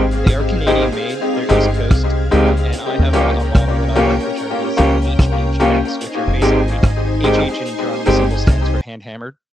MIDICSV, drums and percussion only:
0, 0, Header, 1, 2, 480
1, 0, Start_track
1, 0, Tempo, 821018
1, 1593, Time_signature, 4, 2, 24, 8
1, 5151, End_track
2, 0, Start_track
2, 0, Title_t, "Drums"
2, 66, Note_on_c, 9, 42, 53
2, 124, Note_off_c, 9, 42, 0
2, 155, Note_on_c, 9, 36, 107
2, 158, Note_on_c, 9, 37, 109
2, 159, Note_on_c, 9, 42, 102
2, 213, Note_off_c, 9, 36, 0
2, 216, Note_off_c, 9, 37, 0
2, 217, Note_off_c, 9, 42, 0
2, 396, Note_on_c, 9, 42, 75
2, 454, Note_off_c, 9, 42, 0
2, 540, Note_on_c, 9, 42, 54
2, 599, Note_off_c, 9, 42, 0
2, 638, Note_on_c, 9, 42, 72
2, 696, Note_off_c, 9, 42, 0
2, 873, Note_on_c, 9, 42, 81
2, 932, Note_off_c, 9, 42, 0
2, 1016, Note_on_c, 9, 42, 47
2, 1075, Note_off_c, 9, 42, 0
2, 1115, Note_on_c, 9, 36, 125
2, 1116, Note_on_c, 9, 37, 107
2, 1118, Note_on_c, 9, 42, 100
2, 1173, Note_off_c, 9, 36, 0
2, 1175, Note_off_c, 9, 37, 0
2, 1176, Note_off_c, 9, 42, 0
2, 1355, Note_on_c, 9, 42, 77
2, 1413, Note_off_c, 9, 42, 0
2, 1502, Note_on_c, 9, 42, 49
2, 1560, Note_off_c, 9, 42, 0
2, 1593, Note_on_c, 9, 42, 99
2, 1652, Note_off_c, 9, 42, 0
2, 1831, Note_on_c, 9, 42, 79
2, 1889, Note_off_c, 9, 42, 0
2, 1985, Note_on_c, 9, 42, 51
2, 2043, Note_off_c, 9, 42, 0
2, 2074, Note_on_c, 9, 36, 112
2, 2076, Note_on_c, 9, 37, 106
2, 2077, Note_on_c, 9, 42, 102
2, 2132, Note_off_c, 9, 36, 0
2, 2135, Note_off_c, 9, 37, 0
2, 2135, Note_off_c, 9, 42, 0
2, 2312, Note_on_c, 9, 42, 76
2, 2371, Note_off_c, 9, 42, 0
2, 2456, Note_on_c, 9, 42, 53
2, 2515, Note_off_c, 9, 42, 0
2, 2555, Note_on_c, 9, 42, 66
2, 2613, Note_off_c, 9, 42, 0
2, 2793, Note_on_c, 9, 42, 78
2, 2851, Note_off_c, 9, 42, 0
2, 2934, Note_on_c, 9, 42, 46
2, 2993, Note_off_c, 9, 42, 0
2, 3034, Note_on_c, 9, 36, 120
2, 3035, Note_on_c, 9, 37, 109
2, 3037, Note_on_c, 9, 42, 105
2, 3093, Note_off_c, 9, 36, 0
2, 3093, Note_off_c, 9, 37, 0
2, 3095, Note_off_c, 9, 42, 0
2, 3275, Note_on_c, 9, 42, 80
2, 3333, Note_off_c, 9, 42, 0
2, 3421, Note_on_c, 9, 42, 49
2, 3479, Note_off_c, 9, 42, 0
2, 3513, Note_on_c, 9, 42, 105
2, 3571, Note_off_c, 9, 42, 0
2, 3751, Note_on_c, 9, 42, 81
2, 3809, Note_off_c, 9, 42, 0
2, 3904, Note_on_c, 9, 42, 53
2, 3962, Note_off_c, 9, 42, 0
2, 3993, Note_on_c, 9, 36, 108
2, 3996, Note_on_c, 9, 37, 110
2, 3996, Note_on_c, 9, 42, 100
2, 4051, Note_off_c, 9, 36, 0
2, 4054, Note_off_c, 9, 37, 0
2, 4055, Note_off_c, 9, 42, 0
2, 4233, Note_on_c, 9, 42, 69
2, 4291, Note_off_c, 9, 42, 0
2, 4376, Note_on_c, 9, 42, 53
2, 4434, Note_off_c, 9, 42, 0
2, 4476, Note_on_c, 9, 42, 64
2, 4534, Note_off_c, 9, 42, 0
2, 4710, Note_on_c, 9, 42, 78
2, 4769, Note_off_c, 9, 42, 0
2, 4854, Note_on_c, 9, 42, 43
2, 4912, Note_off_c, 9, 42, 0
2, 4953, Note_on_c, 9, 36, 118
2, 4955, Note_on_c, 9, 37, 103
2, 4956, Note_on_c, 9, 42, 105
2, 5012, Note_off_c, 9, 36, 0
2, 5013, Note_off_c, 9, 37, 0
2, 5015, Note_off_c, 9, 42, 0
2, 5151, End_track
0, 0, End_of_file